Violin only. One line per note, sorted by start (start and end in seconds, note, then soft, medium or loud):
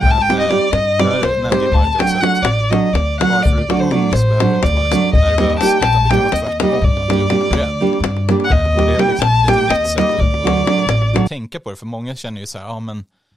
0.02 0.13 G5 medium
0.11 0.23 A5 medium
0.22 0.39 G5 loud
0.39 0.51 D#5 medium
0.49 0.73 D5 medium
0.71 1.01 D#5 medium
1.00 1.26 D5 medium
1.25 1.51 C5 medium
1.51 1.75 C5 medium
1.74 2.01 A5 medium
1.99 2.22 G5 medium
2.21 2.44 F#5 medium
2.43 2.72 D5 medium
2.70 2.86 D#5 medium
2.86 2.94 D#5 medium
2.93 3.20 D5 medium
3.21 3.44 F#5 medium
3.43 3.82 D5 medium
3.80 3.93 C5 medium
3.92 4.15 D5 medium
4.13 4.65 C5 medium
4.64 5.13 D5 medium
5.14 5.53 D#5 medium
5.56 5.81 G5 medium
5.56 5.61 A5 medium
5.81 6.11 A5 loud
6.09 6.34 G5 medium
6.32 6.61 D#5 medium
6.61 6.86 D#5 medium
6.84 8.30 D5 medium
8.45 8.53 F#5 medium
8.52 9.01 D#5 medium
8.99 9.21 G5 medium
9.22 9.50 A5 medium
9.49 9.71 G5 loud
9.70 9.98 D#5 medium
9.98 10.13 D#5 medium
10.13 10.21 D#5 medium
10.20 11.28 D5 medium